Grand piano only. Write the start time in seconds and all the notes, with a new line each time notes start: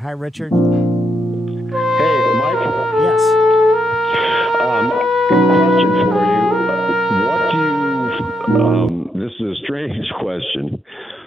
0.51 A#2 F3 C4 D4 F4
5.30 B2 F#3 C#4 D#4
8.47 A#2 D#4 F#4 A#4